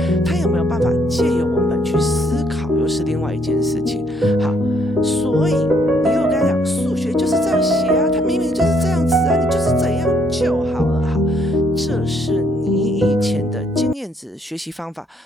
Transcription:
Already playing: E2 C#5
0.08 F#3
0.45 B3 G#4
0.80 B2 B4
1.19 B3 G#4 A#4
1.57 F#3 G#4
1.94 D#2 G#4
2.32 A#3
2.69 D#4 G4
3.08 A#2
3.47 D#4 G4
3.85 A#3
4.22 G#2 B4
4.61 B3
4.96 D#4 G#4
5.33 D#3 A#4
5.52 C#5
5.70 D#4 G#4 B4
5.88 C#5
6.05 B3 E5
6.24 D#5
6.41 F#2 C#5
6.78 B3
7.14 D#4 A#4
7.32 E5
7.52 F#3 D#5
7.71 E5
7.88 D#4 A#4 D#5
8.25 B3
8.60 E2 E5
8.96 B3
9.12 F#5
9.30 F#4 G#4 E5
9.49 C#5
9.66 B2 D#5
10.05 F#4 G#4 C#5
10.41 B3 B4
10.79 D#2 A#4
11.15 G3
11.53 D#4 G4
11.89 A#2
12.28 D#4 G4
12.66 G3
13.01 G#2 B4
13.39 G#3
13.76 B3 D#4

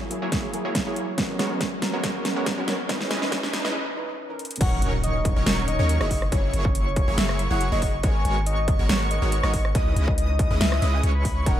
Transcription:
Already playing: F#3 A#3 E4 G#4 C#5, riser
0.10 F#3 A#3 E4 G#4, closed hi-hat
0.22 F#1 F#3 A#3 E4 G#4 C#5
0.32 F#3 A#3 E4 G#4 C#5, kick, snare, closed hi-hat
0.53 F#3 A#3 E4 G#4, closed hi-hat
0.65 F#1 F#3 A#3 E4 G#4 C#5
0.75 kick, snare, closed hi-hat
0.85 F#3 A#3 E4 G#4 C#5
0.96 closed hi-hat
1.17 F#3 G#3 B3 C#4 F#4 A#4 C#5, kick, snare, closed hi-hat
1.39 G#3 B3 F#4 A#4 C#5, snare, closed hi-hat
1.50 F#3 B3 C#4 A#4
1.61 kick, snare, closed hi-hat
1.81 F#3 B3 C#4 A#4, snare, closed hi-hat
1.93 G#1 G#3 B3 F#4 A#4 C#5
2.04 G#3 B3 F#4 A#4 C#5, kick, snare, closed hi-hat
2.24 F#3 B3 C#4 A#4, snare, closed hi-hat
2.36 G#3 B3 F#4 A#4 C#5
2.46 kick, snare, closed hi-hat
2.57 G#2 F#3 G#3 B3 C#4 F#4 A#4 C#5
2.68 snare, closed hi-hat
2.88 E3 G#3 C#4 D#4 E4 B4 D#5, kick, snare, closed hi-hat
3.01 snare
3.11 G#3 C#4 E4 B4 D#5, snare, closed hi-hat
3.21 E3 C#4 D#4 B4, snare
3.32 kick, snare, closed hi-hat
3.43 snare
3.53 E3 C#4 D#4 B4, snare, closed hi-hat
3.65 C#2 G#3 C#4 E4 B4 D#5, snare
3.95 E3 C#4 D#4 B4
4.28 E3 C#4 D#4 A#4
4.39 closed hi-hat
4.45 closed hi-hat
4.51 closed hi-hat
4.56 closed hi-hat
4.61 D#1 F#3 C#4 D#4 A#4 C#5 F#5 C#6, kick, closed hi-hat, crash, impact
4.82 D#1 F#3 C#4 D#4 A#4 C#5 C#6, closed hi-hat
5.04 D#5, closed hi-hat
5.25 kick, closed hi-hat
5.36 D#1 F#3 C#4 D#4 A#4 C#5 C#6
5.46 D#1 F#3 C#4 D#4 A#4 C#5 C#6, snare, closed hi-hat
5.68 D#5, closed hi-hat
5.79 D#2 F#3 C#4 D#4 A#4 C#5 C#6
5.89 closed hi-hat
6.01 F#1 F#3 A#3 E4 G#4 C#5 D#5 C#6, cross-stick
6.11 kick, open hi-hat
6.22 cross-stick
6.32 F#1 F#3 A#3 E4 G#4 C#5 C#6, kick, closed hi-hat
6.54 F#1 F#3 A#3 E4 G#4 C#5 C#6, closed hi-hat
6.65 C#5, kick
6.75 closed hi-hat
6.87 C#5
6.96 kick, closed hi-hat
7.08 F#1 F#3 A#3 E4 G#4 C#5 C#6
7.18 F#1 F#3 A#3 E4 G#4 C#5 E5 C#6, snare, closed hi-hat
7.29 cross-stick
7.39 closed hi-hat
7.51 F#1 F#3 A#3 E4 G#4 C#5 F#5 C#6
7.61 closed hi-hat
7.72 F#1 F#3 A#3 E4 G#4 C#5 D#5 C#6
7.82 kick, open hi-hat
8.03 G#1 G#3 B3 F#4 A#4 C#5 G#5 C#6, kick, closed hi-hat
8.25 G#1 G#3 B3 F#4 A#4 C#5 C#6, closed hi-hat
8.46 D#5, closed hi-hat
8.68 kick, closed hi-hat
8.79 G#1 G#3 B3 F#4 A#4 C#5 C#6
8.89 G#1 G#3 B3 F#4 A#4 C#5 C#6, snare, closed hi-hat
9.11 D#5, closed hi-hat
9.22 G#1 G#3 B3 F#4 A#4 C#5 C#6
9.32 closed hi-hat
9.43 G#1 G#3 B3 F#4 A#4 C#5 D#5 C#6, cross-stick
9.54 kick, open hi-hat
9.65 cross-stick
9.75 C#2 G#3 C#4 E4 B4 D#5 D#6, kick, closed hi-hat
9.96 C#2 G#3 C#4 E4 B4 D#5 D#6, closed hi-hat
10.08 D#5, kick
10.18 closed hi-hat
10.29 D#5
10.39 kick, closed hi-hat
10.50 C#2 G#3 C#4 E4 B4 D#5 D#6
10.61 C#2 G#3 C#4 E4 B4 D#5 E5 D#6, snare, closed hi-hat
10.72 cross-stick
10.82 C#2 G#3 C#4 E4 B4 D#5 D#6, closed hi-hat
10.93 G#5
11.03 C#2 G#3 C#4 E4 B4 C#5 C#6, closed hi-hat
11.15 B5
11.25 kick, open hi-hat
11.45 D#1 F#3 C#4 D#4 A#4 C#5 F#5 C#6, kick, closed hi-hat, ride

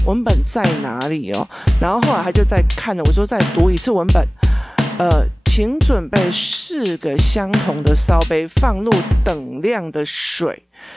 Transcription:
0.29 kick, closed hi-hat
0.64 snare, closed hi-hat
1.01 closed hi-hat
1.34 closed hi-hat
1.67 kick, snare, closed hi-hat
2.02 snare, closed hi-hat
2.35 kick, closed hi-hat
2.57 kick
2.70 closed hi-hat
3.05 kick, closed hi-hat
3.40 snare, closed hi-hat
3.60 kick
3.77 closed hi-hat
4.09 kick, closed hi-hat
4.43 kick, closed hi-hat
4.78 snare, closed hi-hat
5.11 kick, closed hi-hat
5.46 kick, closed hi-hat
5.81 kick, closed hi-hat
6.16 snare, closed hi-hat
6.53 closed hi-hat
6.85 closed hi-hat
7.19 kick, snare, closed hi-hat
7.53 snare, closed hi-hat
7.87 kick, closed hi-hat
8.09 kick
8.21 closed hi-hat
8.57 kick, closed hi-hat
8.92 snare, closed hi-hat
9.11 kick
9.29 closed hi-hat

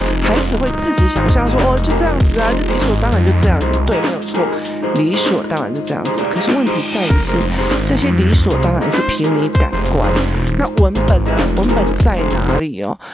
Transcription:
Already playing: F1 G#3 D#4 F4 D#5
0.06 closed hi-hat
0.24 D#4 G4 G#4 C5, shaker
0.37 snare, closed hi-hat, shaker
0.54 cross-stick, shaker
0.66 D#4, closed hi-hat
0.85 shaker
0.98 kick, closed hi-hat, shaker
1.15 G#1 D#4 G4 G#4 C5, closed hi-hat, shaker
1.28 kick, closed hi-hat
1.46 D#4 G4 G#4 D#5, shaker
1.59 F1, snare, shaker
1.77 cross-stick, closed hi-hat, shaker
1.84 closed hi-hat
1.89 D#4 G4 G#4 A#4, closed hi-hat
2.08 shaker
2.20 F1, kick, closed hi-hat, shaker
2.25 closed hi-hat
2.30 closed hi-hat
2.34 D#4 G4, closed hi-hat, shaker
2.38 G#4 C5, closed hi-hat
2.42 closed hi-hat
2.45 closed hi-hat
2.48 F1, closed hi-hat
2.51 closed hi-hat
2.68 D#4 G4 G#4 C5, shaker
2.81 G#1, snare, closed hi-hat, shaker
3.00 shaker
3.12 F2, closed hi-hat
3.29 shaker
3.43 kick, closed hi-hat, shaker
3.60 C2 D#4 G4 G#4 C5, closed hi-hat, shaker
3.73 closed hi-hat
3.91 D#4 G4 G#4 D#5, shaker
4.04 snare, shaker
4.21 closed hi-hat, shaker
4.28 closed hi-hat
4.34 D#4 G4 G#4 A#4, closed hi-hat
4.52 cross-stick, shaker
4.64 closed hi-hat, shaker
4.82 D#4 G4 G#4 C5, shaker
4.96 closed hi-hat
5.13 D#4 G4 G#4 C5, closed hi-hat, shaker
5.26 snare, closed hi-hat, shaker
5.44 cross-stick, shaker
5.57 closed hi-hat
5.75 shaker
5.87 closed hi-hat, reverse cymbal, shaker
6.05 D#4 G4 G#4 C5, closed hi-hat, shaker
6.17 D#4 G4 G#4 D5, closed hi-hat
6.35 D#4 G4 G#4 D#5, closed hi-hat, shaker
6.49 snare, shaker
6.66 D#4 G4 G#4 C5, cross-stick, closed hi-hat, shaker
6.73 closed hi-hat
6.75 closed hi-hat
6.78 closed hi-hat
6.80 closed hi-hat
6.83 closed hi-hat
6.86 closed hi-hat
6.98 shaker
7.09 F1 A#4 C5, kick, closed hi-hat, shaker
7.28 D#4 G4 G#4 A#4 C5, shaker
7.41 F1, closed hi-hat
7.58 D#4 G4 G#4 C5, shaker
7.71 G#1, snare, closed hi-hat, shaker
7.89 shaker
8.02 F2, closed hi-hat
8.19 shaker
8.32 kick, closed hi-hat, shaker
8.50 C2 D#4 G4 G#4 C5, closed hi-hat, shaker
8.63 closed hi-hat
8.80 D#4 G4 G#4 D#5, shaker
8.93 C5, snare, shaker
9.11 closed hi-hat, shaker
9.18 closed hi-hat
9.24 D#4 G4 G#4 A#4, closed hi-hat
9.42 cross-stick, shaker
9.54 C5, kick, closed hi-hat, shaker
9.72 F1 D#4 G4 G#4 C5, shaker
9.86 closed hi-hat
10.03 D#4 G4 G#4 C5, shaker
10.16 snare, closed hi-hat, shaker
10.34 E1, cross-stick, shaker
10.47 closed hi-hat
10.64 shaker
10.77 kick, closed hi-hat, shaker
10.95 G#1 D#4 G4 G#4 C5, closed hi-hat, shaker
11.08 kick, closed hi-hat
11.25 D#4 G4 G#4 D#5, shaker
11.39 F1, snare, shaker
11.57 cross-stick, closed hi-hat, shaker
11.63 closed hi-hat
11.69 D#4 G4 G#4 A#4, closed hi-hat
11.87 shaker
12.00 F1, kick, closed hi-hat, shaker
12.18 D#4 G4 G#4 C5, shaker
12.30 F1, closed hi-hat
12.48 D#4 G4 G#4 C5, shaker

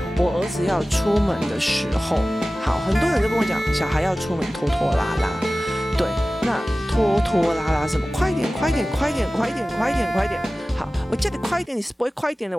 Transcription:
Already playing: A4
0.05 A1 A3 F4
0.17 A3 D4 F4 A4 E5, kick, ride
0.29 C2
0.42 finger snap, snare
0.54 D2 A3 D4 F4 A4 D5
0.67 G1, snare
0.80 snare
0.92 A1 A2 A3 C4 E4 A4 C5, kick, ride
1.16 E2, kick, ride
1.29 A3 C4 E4 A4 C5
1.42 D4, finger snap, snare, ride
1.55 ride
1.66 C2 A3 C4 E4 A4 C5, ride
1.92 E2 E4, kick, ride
2.16 A2 A3 C4 E4 A4 D5, kick, ride
2.42 A1, finger snap, snare, ride
2.54 A3 C4 E4 A4 C5
2.66 A#1 E4, kick, open hi-hat, ride
2.78 C2
2.91 D2 D3 A3 D4 F4 A4 D5, kick, hi-hat pedal, ride
3.16 A1, kick, ride
3.20 A4
3.29 A3 D4 F4 A4 D5
3.41 finger snap, snare, ride
3.67 G1 A3 D4 F4 A4 D5, kick, ride
3.92 kick, ride
4.16 F1 A3 D4 F4 A4 C5, ride
4.42 A1, finger snap, snare, ride
4.53 A3 D4 F4 A4 C5, ride
4.67 F1 F4, kick, snare, ride
4.80 G1
4.89 A1 A2 A3 C4 E4 A4 C5, kick, ride
4.95 G4
5.17 E2 A4, kick, ride
5.28 A3 C4 E4 A4 C5
5.42 A4, finger snap, snare, ride
5.66 C2 A3 C4 E4 A4 C5, ride
5.93 E4, kick, ride
6.17 A1 A3 C4 E4 A4 D5, kick, ride
6.42 C2 G4, finger snap, snare, ride
6.54 A3 C4 E4 A4 C5, snare, ride
6.67 A#1, kick, snare, open hi-hat, ride
6.80 C2
6.92 D2 D3 A3 D4 F4 A4 D5, kick, hi-hat pedal, ride
7.18 A1, kick, ride
7.30 A3 D4 F4 A4 F5
7.42 A4, finger snap, snare, ride
7.55 ride
7.67 F1 A3 D4 F4 A4 D5, kick, ride
7.93 C2 C3, kick, ride
8.06 D4
8.18 D2 G3 C4 E4 G4 C5 E5, kick, ride
8.43 C4 A4, finger snap, muted fingered electric bass stroke, snare, ride
8.56 C2 A#3 C4 E4 G4 C5 E5, snare, ride
8.68 C3, kick, snare, open hi-hat, ride
8.73 D4
8.93 F1 C4 F4 A4 C5, kick, crash
8.98 E4
9.18 C2, kick, closed hi-hat
9.31 C4 F4 A4 C5
9.43 F4, finger snap, snare, closed hi-hat
9.69 A1 C4 F4 A4 C5, closed hi-hat
9.94 kick, closed hi-hat
10.18 F1, kick, closed hi-hat
10.31 C4 F4 A4 C5
10.44 A1 D4, finger snap, snare, closed hi-hat
10.57 C4 F4 A4 C5, snare
10.69 F1 C4, kick, snare, closed hi-hat
10.82 G1
10.94 F1 C4 F4 A4 C5, kick, closed hi-hat
11.19 C2, kick, closed hi-hat
11.31 C4 F4 A4 C5
11.43 finger snap, snare, closed hi-hat

